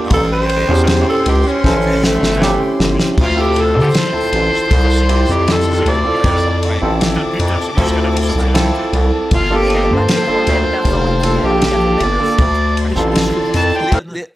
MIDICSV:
0, 0, Header, 1, 7, 480
1, 0, Start_track
1, 0, Key_signature, -1, "minor"
1, 0, Tempo, 767263
1, 73, Time_signature, 4, 2, 24, 8
1, 8755, End_track
2, 0, Start_track
2, 0, Title_t, "String section"
2, 0, Program_c, 0, 48
2, 0, Note_on_c, 0, 77, 71
2, 0, Note_on_c, 0, 79, 65
2, 64, Note_off_c, 0, 77, 0
2, 73, Note_on_c, 0, 72, 77
2, 73, Note_on_c, 0, 84, 87
2, 1963, Note_off_c, 0, 79, 0
2, 1971, Note_off_c, 0, 72, 0
2, 1971, Note_off_c, 0, 84, 0
2, 1988, Note_on_c, 0, 84, 88
2, 1992, Note_on_c, 0, 81, 70
2, 1993, Note_on_c, 0, 74, 69
2, 3889, Note_off_c, 0, 84, 0
2, 3908, Note_on_c, 0, 86, 85
2, 5806, Note_off_c, 0, 74, 0
2, 5810, Note_off_c, 0, 86, 0
2, 5826, Note_on_c, 0, 79, 69
2, 5827, Note_on_c, 0, 77, 80
2, 7730, Note_off_c, 0, 79, 0
2, 7731, Note_off_c, 0, 77, 0
2, 7744, Note_on_c, 0, 74, 79
2, 7747, Note_on_c, 0, 84, 78
2, 8755, Note_off_c, 0, 74, 0
2, 8755, Note_off_c, 0, 81, 0
2, 8755, Note_off_c, 0, 84, 0
2, 8755, End_track
3, 0, Start_track
3, 0, Title_t, "Tenor saxophone"
3, 0, Program_c, 1, 66
3, 82, Note_on_c, 1, 69, 103
3, 191, Note_off_c, 1, 69, 0
3, 202, Note_on_c, 1, 72, 110
3, 663, Note_off_c, 1, 72, 0
3, 683, Note_on_c, 1, 69, 92
3, 788, Note_off_c, 1, 69, 0
3, 804, Note_on_c, 1, 67, 86
3, 922, Note_on_c, 1, 61, 104
3, 932, Note_off_c, 1, 67, 0
3, 1277, Note_on_c, 1, 57, 100
3, 1286, Note_off_c, 1, 61, 0
3, 1739, Note_off_c, 1, 57, 0
3, 8755, End_track
4, 0, Start_track
4, 0, Title_t, "Harmonica"
4, 0, Program_c, 2, 22
4, 2017, Note_on_c, 2, 65, 89
4, 2134, Note_on_c, 2, 67, 78
4, 2143, Note_off_c, 2, 65, 0
4, 2257, Note_on_c, 2, 69, 70
4, 2267, Note_off_c, 2, 67, 0
4, 2358, Note_off_c, 2, 69, 0
4, 2385, Note_on_c, 2, 67, 66
4, 2385, Note_on_c, 2, 69, 66
4, 2385, Note_on_c, 2, 72, 94
4, 2432, Note_off_c, 2, 69, 0
4, 2441, Note_off_c, 2, 67, 0
4, 3330, Note_on_c, 2, 67, 75
4, 3339, Note_off_c, 2, 72, 0
4, 3452, Note_on_c, 2, 69, 84
4, 3461, Note_off_c, 2, 67, 0
4, 3686, Note_on_c, 2, 74, 100
4, 3695, Note_off_c, 2, 69, 0
4, 4143, Note_off_c, 2, 74, 0
4, 5849, Note_on_c, 2, 65, 97
4, 5978, Note_on_c, 2, 67, 81
4, 5987, Note_off_c, 2, 65, 0
4, 6075, Note_off_c, 2, 67, 0
4, 6095, Note_on_c, 2, 60, 54
4, 6095, Note_on_c, 2, 63, 54
4, 6095, Note_on_c, 2, 67, 77
4, 6143, Note_off_c, 2, 63, 0
4, 6148, Note_off_c, 2, 60, 0
4, 6217, Note_on_c, 2, 72, 84
4, 6226, Note_off_c, 2, 67, 0
4, 7173, Note_on_c, 2, 67, 85
4, 7182, Note_off_c, 2, 72, 0
4, 7273, Note_off_c, 2, 67, 0
4, 7297, Note_on_c, 2, 67, 91
4, 7529, Note_on_c, 2, 74, 98
4, 7539, Note_off_c, 2, 67, 0
4, 7987, Note_off_c, 2, 74, 0
4, 8488, Note_on_c, 2, 81, 98
4, 8608, Note_on_c, 2, 79, 85
4, 8618, Note_off_c, 2, 81, 0
4, 8731, Note_on_c, 2, 77, 94
4, 8740, Note_off_c, 2, 79, 0
4, 8755, Note_off_c, 2, 77, 0
4, 8755, End_track
5, 0, Start_track
5, 0, Title_t, "Tine electric piano"
5, 0, Program_c, 3, 4
5, 0, Note_on_c, 3, 58, 73
5, 0, Note_on_c, 3, 62, 65
5, 0, Note_on_c, 3, 65, 65
5, 0, Note_on_c, 3, 67, 74
5, 67, Note_off_c, 3, 58, 0
5, 69, Note_off_c, 3, 62, 0
5, 70, Note_off_c, 3, 65, 0
5, 73, Note_off_c, 3, 67, 0
5, 423, Note_on_c, 3, 60, 75
5, 428, Note_on_c, 3, 61, 71
5, 431, Note_on_c, 3, 64, 68
5, 434, Note_on_c, 3, 67, 75
5, 968, Note_off_c, 3, 60, 0
5, 971, Note_off_c, 3, 61, 0
5, 972, Note_off_c, 3, 64, 0
5, 973, Note_off_c, 3, 67, 0
5, 1024, Note_on_c, 3, 72, 81
5, 1028, Note_on_c, 3, 61, 71
5, 1029, Note_on_c, 3, 64, 70
5, 1032, Note_on_c, 3, 69, 82
5, 1461, Note_off_c, 3, 72, 0
5, 1463, Note_off_c, 3, 61, 0
5, 1463, Note_off_c, 3, 64, 0
5, 1465, Note_off_c, 3, 69, 0
5, 1504, Note_on_c, 3, 60, 83
5, 1507, Note_on_c, 3, 61, 75
5, 1510, Note_on_c, 3, 64, 78
5, 1513, Note_on_c, 3, 67, 97
5, 1986, Note_off_c, 3, 60, 0
5, 1988, Note_off_c, 3, 61, 0
5, 1989, Note_off_c, 3, 64, 0
5, 1991, Note_off_c, 3, 67, 0
5, 2102, Note_on_c, 3, 60, 88
5, 2106, Note_on_c, 3, 64, 74
5, 2109, Note_on_c, 3, 65, 71
5, 2112, Note_on_c, 3, 69, 88
5, 2539, Note_off_c, 3, 60, 0
5, 2541, Note_off_c, 3, 64, 0
5, 2542, Note_off_c, 3, 65, 0
5, 2544, Note_off_c, 3, 69, 0
5, 2580, Note_on_c, 3, 60, 70
5, 2583, Note_on_c, 3, 64, 61
5, 2587, Note_on_c, 3, 65, 59
5, 2590, Note_on_c, 3, 69, 77
5, 3126, Note_off_c, 3, 60, 0
5, 3127, Note_off_c, 3, 64, 0
5, 3129, Note_off_c, 3, 65, 0
5, 3131, Note_off_c, 3, 69, 0
5, 3181, Note_on_c, 3, 60, 77
5, 3185, Note_on_c, 3, 64, 72
5, 3187, Note_on_c, 3, 65, 63
5, 3192, Note_on_c, 3, 67, 87
5, 3727, Note_off_c, 3, 60, 0
5, 3729, Note_off_c, 3, 64, 0
5, 3730, Note_off_c, 3, 65, 0
5, 3733, Note_off_c, 3, 67, 0
5, 3780, Note_on_c, 3, 60, 67
5, 3784, Note_on_c, 3, 64, 61
5, 3787, Note_on_c, 3, 65, 67
5, 3790, Note_on_c, 3, 69, 73
5, 4218, Note_off_c, 3, 60, 0
5, 4220, Note_off_c, 3, 64, 0
5, 4221, Note_off_c, 3, 65, 0
5, 4223, Note_off_c, 3, 69, 0
5, 4263, Note_on_c, 3, 60, 86
5, 4267, Note_on_c, 3, 64, 84
5, 4270, Note_on_c, 3, 65, 73
5, 4274, Note_on_c, 3, 69, 88
5, 4807, Note_off_c, 3, 60, 0
5, 4809, Note_off_c, 3, 64, 0
5, 4811, Note_off_c, 3, 65, 0
5, 4813, Note_off_c, 3, 69, 0
5, 4860, Note_on_c, 3, 60, 87
5, 4863, Note_on_c, 3, 64, 80
5, 4867, Note_on_c, 3, 65, 76
5, 4870, Note_on_c, 3, 69, 92
5, 5299, Note_off_c, 3, 60, 0
5, 5300, Note_off_c, 3, 64, 0
5, 5302, Note_off_c, 3, 65, 0
5, 5304, Note_off_c, 3, 69, 0
5, 5341, Note_on_c, 3, 60, 88
5, 5344, Note_on_c, 3, 64, 88
5, 5349, Note_on_c, 3, 65, 82
5, 5352, Note_on_c, 3, 69, 103
5, 5825, Note_off_c, 3, 60, 0
5, 5827, Note_off_c, 3, 64, 0
5, 5829, Note_off_c, 3, 65, 0
5, 5831, Note_off_c, 3, 69, 0
5, 5946, Note_on_c, 3, 58, 86
5, 5949, Note_on_c, 3, 62, 80
5, 5954, Note_on_c, 3, 65, 82
5, 5957, Note_on_c, 3, 69, 94
5, 6381, Note_off_c, 3, 58, 0
5, 6383, Note_off_c, 3, 62, 0
5, 6385, Note_off_c, 3, 65, 0
5, 6387, Note_off_c, 3, 69, 0
5, 6428, Note_on_c, 3, 58, 71
5, 6432, Note_on_c, 3, 62, 62
5, 6435, Note_on_c, 3, 65, 62
5, 6439, Note_on_c, 3, 69, 78
5, 6971, Note_off_c, 3, 58, 0
5, 6973, Note_off_c, 3, 62, 0
5, 6974, Note_off_c, 3, 65, 0
5, 6976, Note_off_c, 3, 69, 0
5, 7023, Note_on_c, 3, 58, 71
5, 7026, Note_on_c, 3, 62, 71
5, 7031, Note_on_c, 3, 65, 74
5, 7035, Note_on_c, 3, 69, 87
5, 7570, Note_off_c, 3, 58, 0
5, 7572, Note_off_c, 3, 62, 0
5, 7574, Note_off_c, 3, 65, 0
5, 7576, Note_off_c, 3, 69, 0
5, 7625, Note_on_c, 3, 58, 73
5, 7630, Note_on_c, 3, 62, 65
5, 7632, Note_on_c, 3, 65, 67
5, 7637, Note_on_c, 3, 69, 75
5, 7747, Note_off_c, 3, 58, 0
5, 7750, Note_off_c, 3, 62, 0
5, 7751, Note_off_c, 3, 65, 0
5, 7753, Note_off_c, 3, 69, 0
5, 8104, Note_on_c, 3, 60, 81
5, 8109, Note_on_c, 3, 64, 74
5, 8112, Note_on_c, 3, 65, 75
5, 8117, Note_on_c, 3, 69, 94
5, 8650, Note_off_c, 3, 60, 0
5, 8652, Note_off_c, 3, 64, 0
5, 8654, Note_off_c, 3, 65, 0
5, 8657, Note_off_c, 3, 69, 0
5, 8702, Note_on_c, 3, 60, 73
5, 8707, Note_on_c, 3, 64, 67
5, 8708, Note_on_c, 3, 65, 66
5, 8713, Note_on_c, 3, 69, 76
5, 8755, Note_off_c, 3, 60, 0
5, 8755, Note_off_c, 3, 64, 0
5, 8755, Note_off_c, 3, 65, 0
5, 8755, Note_off_c, 3, 69, 0
5, 8755, End_track
6, 0, Start_track
6, 0, Title_t, "FM bass"
6, 0, Program_c, 4, 39
6, 68, Note_on_c, 4, 33, 89
6, 408, Note_off_c, 4, 33, 0
6, 432, Note_on_c, 4, 40, 97
6, 657, Note_off_c, 4, 40, 0
6, 790, Note_on_c, 4, 37, 94
6, 905, Note_off_c, 4, 37, 0
6, 1027, Note_on_c, 4, 33, 104
6, 1367, Note_off_c, 4, 33, 0
6, 1394, Note_on_c, 4, 31, 75
6, 1618, Note_off_c, 4, 31, 0
6, 1752, Note_on_c, 4, 31, 102
6, 1865, Note_off_c, 4, 31, 0
6, 1989, Note_on_c, 4, 38, 91
6, 2349, Note_on_c, 4, 50, 88
6, 2358, Note_off_c, 4, 38, 0
6, 2460, Note_off_c, 4, 50, 0
6, 2588, Note_on_c, 4, 38, 39
6, 2648, Note_off_c, 4, 38, 0
6, 2707, Note_on_c, 4, 33, 92
6, 2822, Note_off_c, 4, 33, 0
6, 2947, Note_on_c, 4, 36, 109
6, 3286, Note_off_c, 4, 36, 0
6, 3311, Note_on_c, 4, 41, 81
6, 3645, Note_off_c, 4, 41, 0
6, 3663, Note_on_c, 4, 38, 89
6, 3780, Note_off_c, 4, 38, 0
6, 3904, Note_on_c, 4, 41, 88
6, 4245, Note_off_c, 4, 41, 0
6, 4269, Note_on_c, 4, 33, 98
6, 4494, Note_off_c, 4, 33, 0
6, 4626, Note_on_c, 4, 41, 82
6, 4742, Note_off_c, 4, 41, 0
6, 4866, Note_on_c, 4, 38, 97
6, 5206, Note_off_c, 4, 38, 0
6, 5228, Note_on_c, 4, 36, 80
6, 5454, Note_off_c, 4, 36, 0
6, 5587, Note_on_c, 4, 36, 101
6, 5702, Note_off_c, 4, 36, 0
6, 5827, Note_on_c, 4, 31, 102
6, 6194, Note_on_c, 4, 43, 93
6, 6203, Note_off_c, 4, 31, 0
6, 6303, Note_off_c, 4, 43, 0
6, 6435, Note_on_c, 4, 31, 37
6, 6493, Note_off_c, 4, 31, 0
6, 6553, Note_on_c, 4, 38, 100
6, 6666, Note_off_c, 4, 38, 0
6, 6789, Note_on_c, 4, 29, 111
6, 7129, Note_off_c, 4, 29, 0
6, 7154, Note_on_c, 4, 34, 85
6, 7488, Note_off_c, 4, 34, 0
6, 7512, Note_on_c, 4, 31, 91
6, 7626, Note_off_c, 4, 31, 0
6, 7750, Note_on_c, 4, 38, 94
6, 8090, Note_off_c, 4, 38, 0
6, 8112, Note_on_c, 4, 33, 105
6, 8338, Note_off_c, 4, 33, 0
6, 8473, Note_on_c, 4, 41, 93
6, 8587, Note_off_c, 4, 41, 0
6, 8708, Note_on_c, 4, 38, 106
6, 8755, Note_off_c, 4, 38, 0
6, 8755, End_track
7, 0, Start_track
7, 0, Title_t, "Drums"
7, 66, Note_on_c, 9, 51, 80
7, 68, Note_on_c, 9, 36, 106
7, 129, Note_off_c, 9, 51, 0
7, 131, Note_off_c, 9, 36, 0
7, 309, Note_on_c, 9, 51, 62
7, 372, Note_off_c, 9, 51, 0
7, 546, Note_on_c, 9, 51, 78
7, 552, Note_on_c, 9, 38, 114
7, 609, Note_off_c, 9, 51, 0
7, 614, Note_off_c, 9, 38, 0
7, 787, Note_on_c, 9, 51, 69
7, 850, Note_off_c, 9, 51, 0
7, 1028, Note_on_c, 9, 36, 87
7, 1032, Note_on_c, 9, 38, 66
7, 1090, Note_off_c, 9, 36, 0
7, 1095, Note_off_c, 9, 38, 0
7, 1274, Note_on_c, 9, 38, 76
7, 1336, Note_off_c, 9, 38, 0
7, 1396, Note_on_c, 9, 38, 63
7, 1458, Note_off_c, 9, 38, 0
7, 1513, Note_on_c, 9, 38, 87
7, 1575, Note_off_c, 9, 38, 0
7, 1753, Note_on_c, 9, 38, 92
7, 1816, Note_off_c, 9, 38, 0
7, 1874, Note_on_c, 9, 38, 85
7, 1936, Note_off_c, 9, 38, 0
7, 1988, Note_on_c, 9, 36, 109
7, 1988, Note_on_c, 9, 49, 90
7, 2050, Note_off_c, 9, 36, 0
7, 2051, Note_off_c, 9, 49, 0
7, 2228, Note_on_c, 9, 51, 57
7, 2290, Note_off_c, 9, 51, 0
7, 2468, Note_on_c, 9, 51, 74
7, 2473, Note_on_c, 9, 38, 94
7, 2530, Note_off_c, 9, 51, 0
7, 2536, Note_off_c, 9, 38, 0
7, 2707, Note_on_c, 9, 51, 60
7, 2769, Note_off_c, 9, 51, 0
7, 2946, Note_on_c, 9, 36, 79
7, 2946, Note_on_c, 9, 51, 83
7, 3008, Note_off_c, 9, 36, 0
7, 3008, Note_off_c, 9, 51, 0
7, 3186, Note_on_c, 9, 51, 60
7, 3248, Note_off_c, 9, 51, 0
7, 3426, Note_on_c, 9, 51, 73
7, 3432, Note_on_c, 9, 38, 97
7, 3489, Note_off_c, 9, 51, 0
7, 3494, Note_off_c, 9, 38, 0
7, 3667, Note_on_c, 9, 51, 57
7, 3729, Note_off_c, 9, 51, 0
7, 3904, Note_on_c, 9, 51, 82
7, 3905, Note_on_c, 9, 36, 107
7, 3966, Note_off_c, 9, 51, 0
7, 3967, Note_off_c, 9, 36, 0
7, 4146, Note_on_c, 9, 51, 61
7, 4208, Note_off_c, 9, 51, 0
7, 4386, Note_on_c, 9, 51, 77
7, 4392, Note_on_c, 9, 38, 107
7, 4449, Note_off_c, 9, 51, 0
7, 4454, Note_off_c, 9, 38, 0
7, 4627, Note_on_c, 9, 51, 68
7, 4690, Note_off_c, 9, 51, 0
7, 4866, Note_on_c, 9, 36, 85
7, 4868, Note_on_c, 9, 51, 88
7, 4929, Note_off_c, 9, 36, 0
7, 4930, Note_off_c, 9, 51, 0
7, 5109, Note_on_c, 9, 51, 73
7, 5171, Note_off_c, 9, 51, 0
7, 5349, Note_on_c, 9, 51, 86
7, 5355, Note_on_c, 9, 38, 108
7, 5412, Note_off_c, 9, 51, 0
7, 5417, Note_off_c, 9, 38, 0
7, 5589, Note_on_c, 9, 51, 60
7, 5652, Note_off_c, 9, 51, 0
7, 5825, Note_on_c, 9, 51, 82
7, 5827, Note_on_c, 9, 36, 97
7, 5888, Note_off_c, 9, 51, 0
7, 5890, Note_off_c, 9, 36, 0
7, 6068, Note_on_c, 9, 51, 57
7, 6131, Note_off_c, 9, 51, 0
7, 6309, Note_on_c, 9, 51, 82
7, 6315, Note_on_c, 9, 38, 110
7, 6372, Note_off_c, 9, 51, 0
7, 6378, Note_off_c, 9, 38, 0
7, 6549, Note_on_c, 9, 51, 64
7, 6611, Note_off_c, 9, 51, 0
7, 6788, Note_on_c, 9, 36, 80
7, 6788, Note_on_c, 9, 51, 82
7, 6851, Note_off_c, 9, 36, 0
7, 6851, Note_off_c, 9, 51, 0
7, 7028, Note_on_c, 9, 51, 68
7, 7090, Note_off_c, 9, 51, 0
7, 7267, Note_on_c, 9, 51, 79
7, 7273, Note_on_c, 9, 38, 108
7, 7330, Note_off_c, 9, 51, 0
7, 7335, Note_off_c, 9, 38, 0
7, 7509, Note_on_c, 9, 51, 61
7, 7572, Note_off_c, 9, 51, 0
7, 7748, Note_on_c, 9, 51, 76
7, 7749, Note_on_c, 9, 36, 106
7, 7810, Note_off_c, 9, 51, 0
7, 7811, Note_off_c, 9, 36, 0
7, 7990, Note_on_c, 9, 51, 56
7, 8052, Note_off_c, 9, 51, 0
7, 8230, Note_on_c, 9, 51, 78
7, 8236, Note_on_c, 9, 38, 100
7, 8293, Note_off_c, 9, 51, 0
7, 8298, Note_off_c, 9, 38, 0
7, 8469, Note_on_c, 9, 51, 62
7, 8532, Note_off_c, 9, 51, 0
7, 8709, Note_on_c, 9, 36, 86
7, 8709, Note_on_c, 9, 51, 89
7, 8755, Note_off_c, 9, 36, 0
7, 8755, Note_off_c, 9, 51, 0
7, 8755, End_track
0, 0, End_of_file